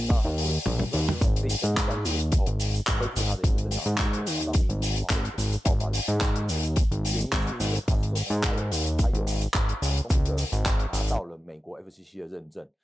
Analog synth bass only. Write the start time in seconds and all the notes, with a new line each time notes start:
Already playing: A#1
0.25 D#2
0.66 A#1
0.94 D#2
1.21 G#1
1.64 G#2
2.05 D#2
2.47 G#1
2.88 G#1
3.16 G#1
3.44 G#1
3.86 G#2
4.27 D#2
4.69 G#1
5.10 G#1
5.38 G#1
5.66 G#1
6.08 G#2
6.49 D#2
6.91 G#1
7.32 G#1
7.60 G#1
7.88 G#1
8.30 G#2
8.71 D#2
9.13 G#1
9.55 G#1
9.82 C#2
10.10 C#2
10.52 G#1
10.93 G#1